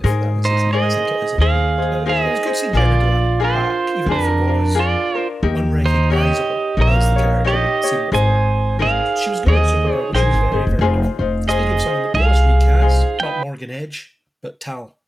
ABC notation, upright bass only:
X:1
M:4/4
L:1/16
Q:"Swing" 1/4=89
K:Ab
V:1 name="Upright bass" clef=bass
A,,8 E,,8 | B,,,8 F,,8 | E,,8 B,,,8 | A,,,8 E,,4 B,,, A,,, G,,, F,,, |
[K:Fm] F,,,2 F,,,6 C,,8 |]